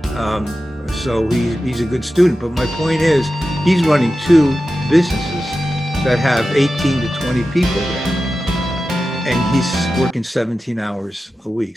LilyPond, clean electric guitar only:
\new Staff \with { instrumentName = "Clean electric guitar" } { \time 6/8 \key g \minor \tempo 4. = 47 <d bes d'>8 bes8 d'8 d8 bes8 d8 | g,8 bes8 d'8 a'8 d'8 bes8~ | bes8 bes8 d'8 a'8 d'8 bes8 | c8 bes8 e'8 bes'8 e'8 bes8 | }